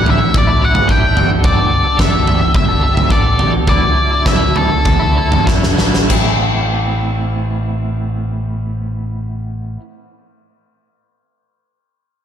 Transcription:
0.00 0.23 A1 medium
0.00 0.33 A2 medium
0.06 0.20 F#3 medium
0.06 0.21 A3 medium
0.06 0.20 D4 medium
0.06 0.20 E4 medium
0.06 0.36 E5 medium
0.06 floor tom medium
0.21 muted clean electric guitar stroke soft
0.34 0.77 A1 medium
0.34 0.64 D5 medium
0.34 kick loud
0.34 floor tom medium
0.47 0.62 A3 medium
0.47 0.62 D4 medium
0.47 0.62 E4 medium
0.61 0.74 F#3 medium
0.61 0.75 A3 medium
0.61 0.74 D4 medium
0.61 0.74 E4 medium
0.61 0.88 F#5 medium
0.75 muted clean electric guitar stroke soft
0.75 floor tom medium
0.75 mid tom medium
0.88 1.10 A1 medium
0.88 1.14 A2 medium
0.88 1.14 F#3 medium
0.88 1.16 A3 medium
0.88 1.17 D4 medium
0.88 1.15 E4 medium
0.88 1.28 G5 medium
0.88 kick medium
1.15 1.81 G1 medium
1.15 1.42 G3 medium
1.15 1.43 B3 medium
1.15 1.45 D4 medium
1.15 1.46 A4 medium
1.15 floor tom medium
1.44 1.96 G3 medium
1.44 1.86 B3 medium
1.44 1.85 D4 medium
1.44 1.84 A4 medium
1.44 2.01 D5 medium
1.44 kick medium
1.44 floor tom medium
1.84 1.98 B3 soft
1.84 2.00 D4 medium
1.84 2.00 A4 medium
1.97 2.42 G1 medium
1.97 2.25 G3 medium
1.97 2.26 B3 medium
1.97 2.28 D4 medium
1.97 2.28 A4 medium
1.97 2.51 E5 medium
1.97 kick medium
1.97 snare medium
1.97 floor tom medium
2.26 2.68 G3 medium
2.26 2.41 B3 medium
2.26 2.41 D4 medium
2.26 2.41 A4 medium
2.26 floor tom medium
2.41 muted clean electric guitar stroke soft
2.54 2.98 G1 medium
2.54 3.11 E5 medium
2.54 kick medium
2.54 floor tom medium
2.68 2.81 B3 soft
2.68 2.83 D4 medium
2.68 2.84 A4 medium
2.81 3.09 G3 medium
2.81 2.97 B3 medium
2.81 2.96 D4 medium
2.81 2.97 A4 medium
2.97 muted clean electric guitar stroke soft
2.97 floor tom medium
2.97 mid tom medium
3.10 3.55 A1 medium
3.10 3.38 G3 medium
3.10 3.38 B3 medium
3.10 3.39 D4 medium
3.10 3.41 A4 medium
3.10 3.50 D5 medium
3.10 kick medium
3.39 3.65 G3 medium
3.39 3.65 B3 medium
3.39 3.66 D4 medium
3.39 3.70 A4 medium
3.39 floor tom medium
3.67 3.90 D2 medium
3.67 4.24 D3 medium
3.67 4.25 F#3 medium
3.67 4.12 A3 medium
3.67 4.12 D4 medium
3.67 4.09 E4 medium
3.67 4.22 D5 medium
3.67 kick medium
3.67 floor tom medium
4.11 4.26 A3 soft
4.11 4.26 D4 soft
4.11 4.27 E4 medium
4.25 4.73 D2 medium
4.25 4.85 D3 medium
4.25 4.54 F#3 medium
4.25 4.55 A3 medium
4.25 4.56 D4 medium
4.25 4.57 E4 medium
4.25 4.54 E5 medium
4.25 kick medium
4.25 snare medium
4.25 floor tom medium
4.55 4.70 F#3 medium
4.55 4.71 A3 medium
4.55 4.70 D4 medium
4.55 4.70 E4 medium
4.55 5.44 A4 medium
4.55 floor tom medium
4.71 muted clean electric guitar stroke soft
4.85 5.34 D2 medium
4.85 kick loud
4.85 floor tom medium
5.00 5.15 A3 soft
5.00 5.16 D4 medium
5.00 5.17 E4 medium
5.15 5.30 F#3 medium
5.15 5.30 A3 medium
5.15 5.29 D4 medium
5.15 5.29 E4 medium
5.31 muted clean electric guitar stroke soft
5.31 floor tom medium
5.31 mid tom medium
5.46 5.75 F#1 medium
5.46 6.08 D3 medium
5.46 5.75 F#3 medium
5.46 5.76 A3 medium
5.46 5.77 D4 medium
5.46 5.78 E4 medium
5.46 kick medium
5.46 snare soft
5.63 snare soft
5.76 6.07 A1 medium
5.76 6.07 F#3 medium
5.76 6.08 A3 medium
5.76 6.08 D4 medium
5.76 6.09 E4 medium
5.76 snare medium
5.94 snare medium
6.08 9.76 A1 medium
6.08 9.79 A2 medium
6.08 9.79 E3 medium
6.08 9.81 B3 medium
6.08 9.81 C4 medium
6.08 9.82 E4 medium
6.08 kick medium
6.08 crash medium

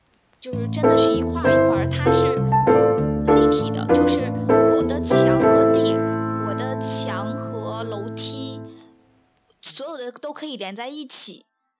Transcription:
0.53 1.02 A1 medium
0.83 1.05 C4 medium
0.83 1.05 E4 medium
0.83 1.05 A4 medium
1.14 1.39 E2 medium
1.44 1.69 G1 medium
1.44 1.66 C4 medium
1.44 1.66 E4 medium
1.44 1.66 C5 medium
1.75 2.24 F1 loud
2.05 2.27 C4 medium
2.05 2.27 F4 medium
2.05 2.28 A4 medium
2.37 2.61 C2 medium
2.52 2.66 A5 medium
2.67 2.91 A1 medium
2.67 2.88 C4 medium
2.67 2.88 F4 medium
2.67 2.89 A4 medium
2.67 2.74 F5 medium
2.74 2.96 D5 medium
2.98 3.46 D2 medium
3.27 3.49 D4 medium
3.27 3.49 F4 medium
3.27 3.49 A4 medium
3.59 3.83 A1 medium
3.89 4.14 F2 medium
3.89 4.10 D4 medium
3.89 4.10 F4 medium
3.89 4.11 B4 medium
4.19 4.68 A1 medium
4.49 4.71 C4 medium
4.49 4.71 E4 medium
4.49 4.71 A4 medium
4.80 5.05 E2 medium
5.10 5.36 C2 medium
5.10 5.32 C4 medium
5.10 5.32 E4 medium
5.10 5.32 G4 medium
5.39 8.61 A1 medium
5.39 8.59 C4 medium
5.39 8.60 E4 medium
5.39 8.62 A4 medium

